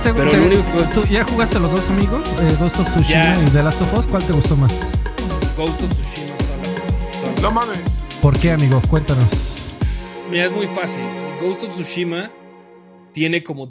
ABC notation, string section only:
X:1
M:4/4
L:1/8
Q:1/4=123
K:F#
V:1 name="String section"
[F,CGea]8 | [DA]8- | [DA]8 | [F,CEGA]8 |
[C,G,B,D]8 | [F,CEGA]8- | [F,CEGA]8 |]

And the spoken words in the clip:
te Pero te- lo único que- tú ¿Ya jugaste los dos, amigo? Eh, Ghost of Tsushima Ya. y The Last of Us. ¿Cuál te gustó más? Ghost of Tsushima toda la, toda la No mames. ¿Por qué, amigo? Cuéntanos. Mira, es muy fácil. El Ghost of Tsushima tiene como